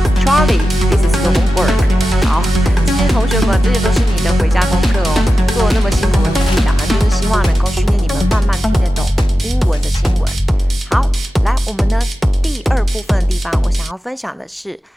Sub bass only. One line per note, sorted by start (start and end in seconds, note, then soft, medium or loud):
0.16 0.26 F#1 medium
0.27 0.37 F#1 loud
0.38 0.48 F#1 medium
0.60 0.70 F#1 medium
0.70 0.81 F#1 loud
0.81 0.92 F#1 medium
1.03 1.13 F#1 medium
1.14 1.24 F#1 loud
1.25 1.35 F#1 medium
1.47 1.57 F#1 medium
1.57 1.68 F#1 loud
1.68 1.79 F#1 medium
1.90 2.00 F#1 medium
2.01 2.11 F#1 loud
2.12 2.22 F#1 medium
2.33 2.44 F#1 medium
2.44 2.55 F#1 loud
2.55 2.66 F#1 medium
2.77 2.87 F#1 medium
2.88 2.98 F#1 loud
2.99 3.09 F#1 medium
3.20 3.31 F#1 medium
3.31 3.42 F#1 loud
3.42 3.53 F#1 medium
3.64 3.74 F#1 medium
3.75 3.85 F#1 loud
3.86 3.96 F#1 medium
4.07 4.17 F#1 medium
4.18 4.29 F#1 loud
4.29 4.40 F#1 medium
4.51 4.61 F#1 medium
4.62 4.72 F#1 loud
4.73 4.83 F#1 medium
4.94 5.04 F#1 medium
5.05 5.15 F#1 loud
5.16 5.26 F#1 medium
5.38 5.48 F#1 medium
5.48 5.59 F#1 loud
5.60 5.70 F#1 medium
5.81 5.91 F#1 medium
5.92 6.02 F#1 loud
6.03 6.13 F#1 medium
6.25 6.35 F#1 medium
6.35 6.46 F#1 loud
6.46 6.57 F#1 medium
6.68 6.78 F#1 medium
6.79 6.89 F#1 loud
6.90 7.00 F#1 medium
7.12 7.22 F#1 medium
7.22 7.33 F#1 loud
7.33 7.44 F#1 medium
7.55 7.65 F#1 medium
7.66 7.76 F#1 loud
7.77 7.87 F#1 medium
7.99 8.09 F#1 medium
8.09 8.20 F#1 loud
8.20 8.31 F#1 medium
8.42 8.52 F#1 medium
8.53 8.63 F#1 loud
8.64 8.74 F#1 medium
8.86 8.96 F#1 medium
8.96 9.07 F#1 loud
9.07 9.18 F#1 medium
9.29 9.39 F#1 medium
9.40 9.50 F#1 loud
9.51 9.61 F#1 medium
9.73 9.83 F#1 medium
9.83 9.94 F#1 loud
9.94 10.05 F#1 medium
10.16 10.26 F#1 medium
10.27 10.37 F#1 loud
10.38 10.48 F#1 medium